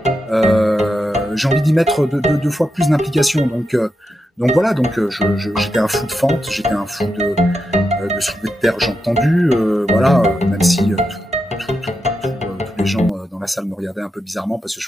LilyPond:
<<
  \new Staff \with { instrumentName = "Harpsichord" } { \time 6/8 \key ees \major \tempo 4. = 55 << { f''8 ees''8 c''8 d''8 ees''8 f''8 | ees''2~ ees''8 r8 | ees''8 d''8 ees''8 c''16 bes'16 aes'16 c''16 bes'16 c''16 | d''8. ees''16 f''16 d''16 ees''16 f''16 ees''16 d''16 c''16 bes'16 |
bes'8 f''8 d''8 ees''8 f''8 g''8 | f''8 ees''8 c''8 d''4. | } \\ { ees'4. f'8 g'8 aes'8 | g'8. f'16 g'16 aes'16 bes'4. | g'4. aes'4. | f'4. ees'4. |
d'2.~ | d'4. f'4. | } >> }
  \new Staff \with { instrumentName = "Harpsichord" } { \clef bass \time 6/8 \key ees \major c8 g,8 aes,8 bes,4. | ees2~ ees8 r8 | r8 bes,8 g,8 aes,8 bes,8 c8 | bes,8 aes,8 f,8 g,4. |
bes,8 a,8 bes,8 g,16 f,16 ees,16 g,16 f,16 g,16 | a,8. bes,16 c16 a,16 bes,16 c16 bes,16 a,16 g,16 f,16 | }
>>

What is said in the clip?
euh, j'ai envie d'y mettre deux, fois plus d'implication. Donc, euh, donc voilà. Donc, j'étais un fou de fente. J'étais un fou de de soulever de terre, j'ai entendu, euh, voilà, euh, même si tout, tout, tout, tous les gens dans la salle me regardaient un peu bizarrement parce que je